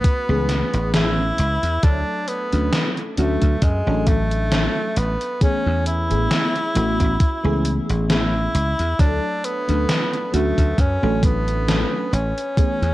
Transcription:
Already playing: B3
0.04 kick, closed hi-hat
0.28 C#2 E3 A3 B3 C#4 G#4
0.49 snare, closed hi-hat
0.74 A1, closed hi-hat
0.93 E3 A3 B3 C#4 E4 G#4, snare, closed hi-hat
1.38 C#2, closed hi-hat
1.63 E2, closed hi-hat
1.83 D2 F#3 A3 D4 A4 C#5, kick, closed hi-hat
2.28 B3, closed hi-hat
2.52 D2 F#3 A3 C#4 D4 A4, closed hi-hat
2.73 snare, closed hi-hat
2.97 closed hi-hat
3.17 D2 F#3 A3 C#4 D4 F#4, closed hi-hat
3.42 D2, kick, closed hi-hat
3.62 F#2 G#3, kick, closed hi-hat
3.86 A1 F#3 A3 C#4 D4 A4
4.07 A1 A3, kick, closed hi-hat
4.31 closed hi-hat
4.51 F#3 A3 C#4 D4 A4, snare, closed hi-hat
4.96 A1 B3, closed hi-hat
5.21 closed hi-hat
5.41 E3 A3 B3 C#4 G#4, muted slap bass stroke, kick, closed hi-hat
5.66 E2
5.86 E4, closed hi-hat
6.09 A1 E3 A3 B3 C#4 G#4, closed hi-hat
6.31 snare, closed hi-hat
6.56 closed hi-hat
6.74 A1 E3 A3 B3 C#4 F#4, closed hi-hat
7.00 A1, kick, closed hi-hat
7.20 kick, closed hi-hat
7.43 C#2 E3 A3 B3 C#4 G#4
7.65 closed hi-hat
7.89 A1, closed hi-hat
8.08 E3 A3 B3 C#4 E4 G#4, snare, closed hi-hat
8.55 C#2, closed hi-hat
8.79 E2, closed hi-hat
8.98 D2 F#3 A3 D4 A4 C#5, kick, closed hi-hat
9.44 B3, closed hi-hat
9.68 D2 F#3 A3 C#4 D4 A4, closed hi-hat
9.89 snare, closed hi-hat
10.14 closed hi-hat
10.32 D2 F#3 A3 C#4 D4 F#4, closed hi-hat
10.58 D2, kick, closed hi-hat
10.78 F#2 C#4, kick, closed hi-hat
11.02 A1 F#3 A3 C#4 D4 A4
11.23 A1 B3, kick, closed hi-hat
11.48 closed hi-hat
11.67 F#3 A3 C#4 D4 A4, snare, closed hi-hat
12.13 A1 C#4, closed hi-hat
12.38 closed hi-hat
12.57 E3 A3 B3 C#4 G#4, muted slap bass stroke, kick, closed hi-hat
12.82 E2, closed hi-hat

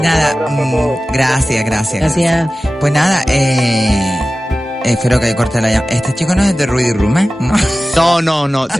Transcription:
Already playing: D5 G5 B5
0.00 B4 D5
0.13 A2 E4 A4 C5 E5 A5, bombo low
0.45 E4 A4 E5 A5, bombo rim
0.60 E4 A4 A5
0.76 C4 E4 A4 C5 E5 A5, bombo low
1.08 E4 A4 E5 A5, bombo rim, bombo low
1.24 E4 A4 A5
1.40 E2 E4 A4 C5 E5 A5, bombo low
1.71 E4 A4 E5 A5, bombo rim, bombo low
1.87 E4 A4 A5
2.02 C4 E4 A4 C5 E5 A5, bombo low
2.33 E4 A4 E5 A5, bombo rim, bombo low
2.48 E4 A4 A5
2.64 C3 E4 G4 C5 D5 E5 G5, bombo low
2.94 E4 C5 E5 G5, bombo rim
3.02 B4 D5
3.09 E4 C5 E5 G5
3.24 C4 E4 G4 C5 E5 G5, bombo low
3.56 E4 C5 E5 G5, bombo rim
3.72 E4 C5 G5
3.87 C4 E4 G4 C5 E5 G5 A5, bombo low
4.19 E4 C5 E5 G5, bombo rim, bombo low
4.34 E4 C5 G5
4.49 C4 E4 G4 C5 E5 G5, bombo low
4.81 E4 C5 E5 G5, bombo rim
4.97 E4 C5 G5
5.11 A2 E4 A4 C5 E5 A5, bombo low
5.42 E4 A4 C5 D5 E5 A5, bombo rim, bombo low
5.58 E4 C5 E5 A5
5.74 C4 E4 A4 C5 E5 A5, bombo low
6.05 E4 C5 E5 A5, bombo rim
6.22 E4 C5 A5
6.37 C4 E4 A4 C5 E5 A5, bombo low
6.68 E4 C5 E5 A5, bombo rim, bombo low
6.84 E4 C5 A5
6.99 C4 E4 A4 C5 E5 A5, bombo low
7.30 E4 C5 E5 A5, bombo rim
7.46 E4 C5 A5, bombo low
7.61 C3 E4 G4 C5 D5 E5 G5, bombo low
7.93 E4 C5 E5 G5, bombo rim, bombo low
8.07 E4 C5 G5

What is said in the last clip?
Pues nada, Un abrazo a mm, todos. gracias, gracias, Gracias. Pues nada, eh, espero que corte la llamada. Este chico no es de Rudy Ruman, ¿no? No, no, no.